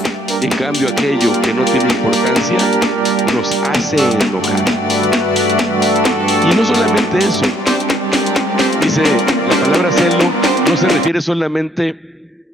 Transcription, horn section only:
0, 0, Header, 1, 2, 480
1, 0, Start_track
1, 0, Tempo, 461538
1, 55, Time_signature, 4, 2, 24, 8
1, 11525, End_track
2, 0, Start_track
2, 0, Title_t, "Horn section"
2, 0, Program_c, 0, 61
2, 294, Note_on_c, 0, 67, 77
2, 295, Note_on_c, 0, 62, 82
2, 295, Note_on_c, 0, 70, 94
2, 392, Note_off_c, 0, 62, 0
2, 392, Note_off_c, 0, 67, 0
2, 392, Note_off_c, 0, 70, 0
2, 2214, Note_on_c, 0, 62, 97
2, 2214, Note_on_c, 0, 67, 85
2, 2214, Note_on_c, 0, 70, 100
2, 3883, Note_off_c, 0, 62, 0
2, 3883, Note_off_c, 0, 67, 0
2, 3883, Note_off_c, 0, 70, 0
2, 4135, Note_on_c, 0, 62, 84
2, 4135, Note_on_c, 0, 66, 76
2, 4135, Note_on_c, 0, 69, 94
2, 4232, Note_off_c, 0, 62, 0
2, 4232, Note_off_c, 0, 66, 0
2, 4232, Note_off_c, 0, 69, 0
2, 6055, Note_on_c, 0, 62, 97
2, 6055, Note_on_c, 0, 66, 89
2, 6055, Note_on_c, 0, 69, 104
2, 7475, Note_off_c, 0, 62, 0
2, 7475, Note_off_c, 0, 66, 0
2, 7475, Note_off_c, 0, 69, 0
2, 7974, Note_on_c, 0, 62, 76
2, 7975, Note_on_c, 0, 67, 68
2, 7975, Note_on_c, 0, 72, 83
2, 8072, Note_off_c, 0, 62, 0
2, 8072, Note_off_c, 0, 67, 0
2, 8072, Note_off_c, 0, 72, 0
2, 8935, Note_on_c, 0, 62, 82
2, 8935, Note_on_c, 0, 67, 77
2, 8935, Note_on_c, 0, 72, 94
2, 9032, Note_off_c, 0, 62, 0
2, 9032, Note_off_c, 0, 67, 0
2, 9032, Note_off_c, 0, 72, 0
2, 9894, Note_on_c, 0, 62, 83
2, 9894, Note_on_c, 0, 67, 73
2, 9894, Note_on_c, 0, 72, 92
2, 9991, Note_off_c, 0, 62, 0
2, 9992, Note_off_c, 0, 67, 0
2, 9992, Note_off_c, 0, 72, 0
2, 10854, Note_on_c, 0, 62, 85
2, 10854, Note_on_c, 0, 67, 80
2, 10854, Note_on_c, 0, 72, 94
2, 10951, Note_off_c, 0, 67, 0
2, 10951, Note_off_c, 0, 72, 0
2, 10952, Note_off_c, 0, 62, 0
2, 11525, End_track
0, 0, End_of_file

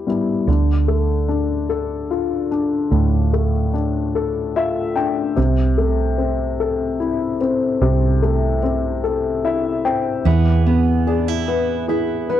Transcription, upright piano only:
0, 0, Header, 1, 2, 480
1, 0, Start_track
1, 0, Tempo, 815217
1, 281, Time_signature, 6, 3, 24, 8
1, 7300, End_track
2, 0, Start_track
2, 0, Title_t, "Upright piano"
2, 0, Program_c, 0, 0
2, 0, Control_c, 0, 64, 127
2, 0, Note_on_c, 0, 55, 39
2, 0, Note_on_c, 0, 59, 39
2, 0, Note_on_c, 0, 64, 45
2, 0, Note_on_c, 0, 67, 66
2, 40, Note_off_c, 0, 55, 0
2, 40, Note_off_c, 0, 59, 0
2, 40, Note_on_c, 0, 55, 36
2, 40, Note_on_c, 0, 59, 32
2, 46, Note_off_c, 0, 64, 0
2, 46, Note_on_c, 0, 64, 40
2, 257, Note_off_c, 0, 55, 0
2, 257, Note_off_c, 0, 59, 0
2, 260, Note_off_c, 0, 64, 0
2, 282, Note_on_c, 0, 50, 54
2, 288, Note_off_c, 0, 67, 0
2, 288, Control_c, 0, 64, 0
2, 408, Control_c, 0, 64, 127
2, 518, Note_on_c, 0, 57, 46
2, 756, Note_on_c, 0, 62, 43
2, 997, Note_on_c, 0, 69, 51
2, 1241, Note_on_c, 0, 65, 48
2, 1456, Note_off_c, 0, 57, 0
2, 1472, Note_off_c, 0, 62, 0
2, 1480, Note_on_c, 0, 62, 44
2, 1698, Note_off_c, 0, 50, 0
2, 1716, Note_on_c, 0, 45, 54
2, 1936, Note_off_c, 0, 69, 0
2, 1963, Note_on_c, 0, 57, 46
2, 2178, Note_off_c, 0, 65, 0
2, 2191, Note_off_c, 0, 62, 0
2, 2200, Note_on_c, 0, 62, 44
2, 2445, Note_on_c, 0, 69, 52
2, 2686, Note_on_c, 0, 76, 63
2, 2687, Note_on_c, 0, 65, 47
2, 2898, Note_off_c, 0, 57, 0
2, 2907, Note_off_c, 0, 76, 0
2, 2910, Note_off_c, 0, 62, 0
2, 2917, Note_on_c, 0, 79, 59
2, 2919, Note_on_c, 0, 62, 46
2, 3135, Note_off_c, 0, 45, 0
2, 3141, Note_off_c, 0, 69, 0
2, 3142, Note_off_c, 0, 79, 0
2, 3149, Note_off_c, 0, 65, 0
2, 3153, Note_off_c, 0, 62, 0
2, 3158, Note_on_c, 0, 48, 58
2, 3170, Control_c, 0, 64, 0
2, 3264, Control_c, 0, 64, 127
2, 3401, Note_on_c, 0, 57, 46
2, 3640, Note_on_c, 0, 60, 46
2, 3886, Note_on_c, 0, 69, 51
2, 4121, Note_on_c, 0, 64, 53
2, 4337, Note_off_c, 0, 57, 0
2, 4354, Note_off_c, 0, 60, 0
2, 4363, Note_on_c, 0, 60, 47
2, 4575, Note_off_c, 0, 48, 0
2, 4602, Note_on_c, 0, 48, 61
2, 4819, Note_off_c, 0, 69, 0
2, 4842, Note_on_c, 0, 57, 47
2, 5057, Note_off_c, 0, 64, 0
2, 5073, Note_off_c, 0, 60, 0
2, 5082, Note_on_c, 0, 60, 51
2, 5321, Note_on_c, 0, 69, 52
2, 5560, Note_on_c, 0, 64, 48
2, 5562, Note_on_c, 0, 76, 61
2, 5777, Note_off_c, 0, 57, 0
2, 5784, Note_off_c, 0, 76, 0
2, 5791, Note_off_c, 0, 60, 0
2, 5799, Note_on_c, 0, 79, 55
2, 5800, Note_on_c, 0, 60, 44
2, 6017, Note_off_c, 0, 48, 0
2, 6018, Note_off_c, 0, 69, 0
2, 6022, Note_off_c, 0, 79, 0
2, 6025, Note_off_c, 0, 64, 0
2, 6032, Note_off_c, 0, 60, 0
2, 6041, Note_on_c, 0, 52, 58
2, 6048, Control_c, 0, 64, 0
2, 6134, Control_c, 0, 64, 127
2, 6280, Note_on_c, 0, 59, 49
2, 6517, Note_on_c, 0, 68, 45
2, 6759, Note_on_c, 0, 71, 54
2, 6987, Note_off_c, 0, 68, 0
2, 6996, Note_on_c, 0, 68, 51
2, 7215, Note_off_c, 0, 59, 0
2, 7230, Note_off_c, 0, 71, 0
2, 7238, Note_on_c, 0, 71, 50
2, 7300, Note_off_c, 0, 52, 0
2, 7300, Note_off_c, 0, 68, 0
2, 7300, Note_off_c, 0, 71, 0
2, 7300, End_track
0, 0, End_of_file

